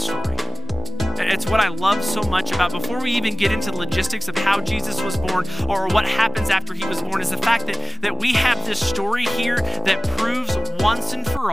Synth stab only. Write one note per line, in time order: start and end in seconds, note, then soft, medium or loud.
0.08 0.29 A3 medium
0.08 0.29 C4 medium
0.08 0.29 E4 medium
0.08 0.29 B4 medium
1.00 1.43 A3 loud
1.00 1.43 C4 medium
1.00 1.43 E4 medium
1.00 1.43 B4 loud
1.47 1.66 A3 medium
1.47 1.67 C4 medium
1.47 1.67 E4 medium
1.47 1.67 B4 medium
1.92 2.13 A3 medium
1.92 2.13 C4 medium
1.92 2.13 E4 medium
1.92 2.13 B4 medium
2.53 2.74 A3 medium
2.53 2.74 C4 medium
2.53 2.74 E4 medium
2.53 2.74 B4 medium
3.45 3.88 G3 loud
3.45 3.88 C4 medium
3.45 3.88 E4 medium
3.45 3.88 C5 loud
3.92 4.11 G3 medium
3.92 4.12 C4 medium
3.92 4.12 E4 medium
3.92 4.12 C5 medium
4.37 4.58 G3 medium
4.37 4.58 C4 medium
4.37 4.58 E4 medium
4.37 4.58 C5 medium
4.98 5.19 G3 medium
4.98 5.19 C4 medium
4.98 5.19 E4 medium
4.98 5.19 C5 medium
5.90 6.33 G3 loud
5.90 6.33 C4 medium
5.90 6.33 E4 medium
5.90 6.33 C5 loud
6.36 6.56 G3 medium
6.36 6.56 C4 medium
6.36 6.56 E4 medium
6.36 6.57 C5 medium
6.82 7.03 G3 medium
6.82 7.03 C4 medium
6.82 7.03 E4 medium
6.82 7.03 C5 medium
7.43 7.64 G3 medium
7.43 7.64 C4 medium
7.43 7.64 E4 medium
7.43 7.64 C5 medium
8.34 8.77 A3 loud
8.34 8.78 C4 medium
8.34 8.78 E4 medium
8.34 8.78 B4 loud
8.81 9.01 A3 medium
8.81 9.01 C4 medium
8.81 9.01 E4 medium
8.81 9.02 B4 medium
9.26 9.47 A3 medium
9.26 9.48 C4 medium
9.26 9.48 E4 medium
9.26 9.48 B4 medium
9.88 10.09 A3 medium
9.88 10.09 C4 medium
9.88 10.09 E4 medium
9.88 10.09 B4 medium
10.49 10.70 A3 medium
10.49 10.70 C4 medium
10.49 10.70 E4 medium
10.49 10.70 B4 medium
10.79 11.22 A3 loud
10.79 11.22 C4 medium
10.79 11.23 E4 medium
10.79 11.23 B4 loud
11.26 11.37 A3 medium
11.26 11.37 C4 medium
11.26 11.37 E4 medium
11.26 11.37 B4 medium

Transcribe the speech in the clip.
story. It's what I love so much about before we even get into the logistics of how Jesus was born or what happens after he was born is the fact that, that we have this story here that proves once and for